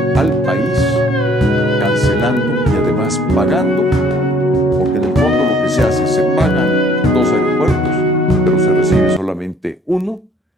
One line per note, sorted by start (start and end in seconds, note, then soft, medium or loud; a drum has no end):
0.00 1.37 A#2 medium
0.00 1.37 C#3 medium
0.00 0.74 F#3 medium
0.00 1.36 F#4 medium
0.00 0.16 F#4 medium
0.00 0.15 C#5 medium
0.15 0.33 C#4 medium
0.15 cajon bass medium
0.32 0.47 F#4 medium
0.32 cajon slap soft
0.44 1.09 C#5 loud
0.48 0.65 C#4 medium
0.63 0.78 F#4 medium
0.63 cajon slap soft
0.77 0.96 C#4 medium
0.77 cajon bass soft
0.96 1.09 F#4 medium
0.96 cajon slap soft
1.08 1.27 C#4 medium
1.08 2.66 B4 medium
1.27 1.41 F#4 medium
1.27 cajon slap soft
1.40 3.27 D#3 medium
1.40 2.63 G#3 medium
1.40 3.27 B3 medium
1.40 1.73 D#4 medium
1.40 3.27 G#4 medium
1.40 cajon bass soft
1.58 cajon slap soft
1.73 1.90 G#4 medium
1.90 2.04 D#4 medium
1.90 cajon slap soft
2.03 2.36 G#4 medium
2.03 cajon bass medium
2.21 cajon slap soft
2.36 2.53 A#3 medium
2.52 2.67 G#4 medium
2.52 cajon slap soft
2.65 2.98 D#4 medium
2.65 2.70 A#4 medium
2.65 cajon bass medium
2.69 2.95 G#4 medium
2.84 cajon slap soft
2.95 3.29 G#4 medium
3.00 3.30 G#4 medium
3.16 cajon slap soft
3.28 5.15 C#3 medium
3.28 4.50 F#3 medium
3.28 5.16 A#3 medium
3.28 3.47 C#4 medium
3.28 5.14 F#4 medium
3.28 3.35 G#4 medium
3.28 cajon bass medium
3.28 cajon slap soft
3.34 4.86 F#4 medium
3.48 3.61 F#4 medium
3.48 cajon slap soft
3.61 3.78 C#4 medium
3.77 3.91 F#4 medium
3.91 4.09 C#4 medium
3.91 cajon bass medium
4.09 4.23 F#4 medium
4.09 cajon slap soft
4.23 4.40 C#4 medium
4.23 cajon slap soft
4.40 4.54 F#4 medium
4.54 4.71 C#4 medium
4.54 cajon bass soft
4.71 4.85 F#4 medium
4.71 cajon bass soft
4.84 5.02 C#4 medium
4.84 cajon slap soft
5.02 5.16 F#4 medium
5.02 cajon slap soft
5.15 8.87 D#3 medium
5.15 8.87 B3 medium
5.15 6.38 B3 medium
5.15 5.34 D#4 medium
5.15 9.17 F#4 medium
5.15 5.29 D5 loud
5.15 cajon bass medium
5.29 5.80 D#5 loud
5.33 5.65 F#4 medium
5.33 cajon slap soft
5.65 5.79 D#4 medium
5.65 cajon slap soft
5.78 5.97 F#4 medium
5.78 6.45 C#5 medium
5.78 cajon bass medium
5.96 6.11 D#4 medium
5.96 cajon slap soft
6.10 6.28 F#4 medium
6.28 6.59 C#4 medium
6.40 7.00 F#3 medium
6.40 6.98 B4 medium
6.40 cajon bass medium
6.58 6.73 D#4 medium
6.58 cajon slap soft
6.73 6.91 C#4 medium
6.90 7.04 F#4 medium
6.90 cajon slap soft
6.98 7.08 B4 medium
7.04 8.25 B3 medium
7.04 7.21 D#4 medium
7.04 7.71 G#4 loud
7.04 cajon bass soft
7.21 7.53 F#4 medium
7.21 cajon slap soft
7.52 7.66 D#4 medium
7.52 cajon slap soft
7.66 7.84 F#4 medium
7.66 8.30 F#4 medium
7.66 cajon bass medium
7.83 7.97 D#4 medium
7.83 cajon slap soft
7.97 8.15 F#4 medium
8.15 8.46 D#4 medium
8.28 8.87 F#3 medium
8.28 cajon bass soft
8.33 8.94 F#4 medium
8.33 8.38 G#4 medium
8.46 8.60 F#4 medium
8.46 cajon slap soft
8.59 8.77 D#4 medium
8.77 8.91 G#4 medium
8.77 cajon slap soft
8.90 9.17 C#3 medium
8.90 9.17 F#3 loud
8.90 9.17 A#3 medium
8.90 9.08 C#4 medium
8.90 9.17 D#5 medium
8.90 cajon bass medium
9.07 9.17 D#4 medium
9.07 cajon slap soft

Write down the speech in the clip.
al país, cancelando y además pagando, porque en el fondo lo que se hace, se pagan dos aeropuertos, pero se recibe solamente uno